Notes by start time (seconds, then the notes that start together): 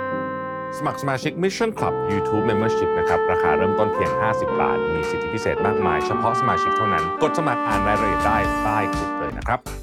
Already playing: G2 D#3 G3 C4
0.11 D#3 G3 C4
1.22 D#3 G3 C4
1.77 C2 A4
2.35 F#3 A3 D4
3.43 F#3 A3 D4
3.94 C2 C5
4.47 F#3 A3 D4 A#4
5.56 F#3 A3 D4 A4
5.82 F#4
6.09 A#1 G4
6.65 G3 A#3 D4
7.17 D4
7.74 G3 A#3 D4
8.26 A#1
8.80 G3 A#3 D4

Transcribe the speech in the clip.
สมัครสมาชิก Mission Club YouTube Membership นะครับ ราคาเริ่มต้นเพียง 50 บาท มีสิทธิพิเศษมากมาย เฉพาะสมาชิกเท่านั้น กดสมัครอ่านรายละเอียดได้ใต้คลิปเลยนะครับ